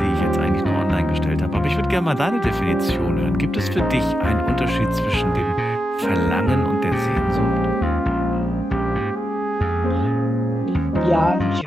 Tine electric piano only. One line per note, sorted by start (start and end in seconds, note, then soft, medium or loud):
0.00 0.15 F3 loud
0.00 0.15 C#4 medium
0.00 0.16 F4 medium
0.00 0.16 C5 loud
0.19 2.62 G3 loud
0.19 2.62 C#4 medium
0.19 2.63 F4 medium
0.19 2.63 C5 loud
2.67 3.73 G3 medium
2.67 3.73 C#4 medium
2.67 3.74 F4 medium
2.67 3.74 C5 loud
3.77 5.97 A#3 medium
3.77 5.97 C#4 medium
3.77 5.98 G#4 medium
3.77 5.98 C5 medium
6.01 7.32 G#3 medium
6.01 7.31 A#3 loud
6.01 7.32 C#4 medium
6.01 7.33 C5 loud
7.35 9.79 G#3 medium
7.35 9.78 A#3 loud
7.35 9.79 C#4 medium
7.35 9.80 C5 loud
9.83 10.89 A#3 medium
9.83 10.90 C#4 medium
9.83 10.90 G#4 medium
9.83 10.91 C5 loud
10.93 11.61 G3 medium
10.93 11.61 C#4 medium
10.93 11.61 F4 medium
10.93 11.61 C5 loud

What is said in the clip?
die ich jetzt eigentlich nur online gestellt habe. Aber ich würde gerne mal deine Definition hören. Gibt es für dich einen Unterschied zwischen dem Verlangen und der Sehnsucht? Ja, würde ich